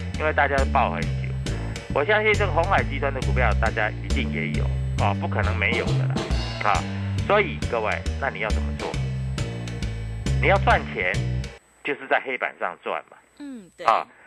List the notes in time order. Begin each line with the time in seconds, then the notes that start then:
Already playing: F2
0.14 E2, kick, ride
0.58 D2, kick, hi-hat pedal, ride
1.02 C2, kick, ride
1.46 A1, kick, hi-hat pedal, ride
1.76 muted upright bass stroke, ride
1.90 A#1, kick
2.34 F1, kick, hi-hat pedal, ride
2.63 ride
2.78 A1, kick, ride
3.22 C2, kick, hi-hat pedal, ride
3.51 ride
3.66 A#1, kick, ride
4.10 D2, kick, hi-hat pedal, ride
4.54 C2, kick, ride
4.98 G2, kick, hi-hat pedal, ride
5.42 F2, snare
5.72 snare
5.86 C3, snare, hi-hat pedal
6.16 muted upright bass stroke, snare
6.30 A#2, kick, crash
6.74 G2, kick, hi-hat pedal, ride
7.18 D2, kick, ride
7.62 F2, kick, hi-hat pedal, ride
7.92 ride
8.06 D#2, kick, ride
8.50 D2, kick, hi-hat pedal, ride
8.79 muted upright bass stroke, snare, ride
8.94 C2, kick, ride
9.38 A#1, kick, hi-hat pedal, ride
9.67 ride
9.82 A1, kick, ride
10.26 C2, kick, hi-hat pedal, ride
10.55 ride
10.70 D2, kick, ride
11.00 muted upright bass stroke
11.14 B1, kick, hi-hat pedal, ride
11.44 muted upright bass stroke, ride